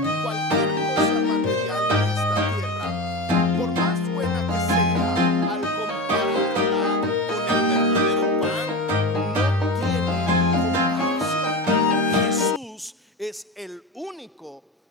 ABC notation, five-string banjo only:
X:1
M:3/4
L:1/8
Q:"Swing" 1/4=129
K:Ebmix
V:1 name="Five-string banjo"
z2 [B,E] z [B,E] z | z2 [B,E] z [B,E] z | z2 [A,CF] z [A,CF] z | C A, F A, C A |
E B, E B, E E | E B, E B, E E | E B, E E, E E | C A, F A, C A |
B, E E E B, E |]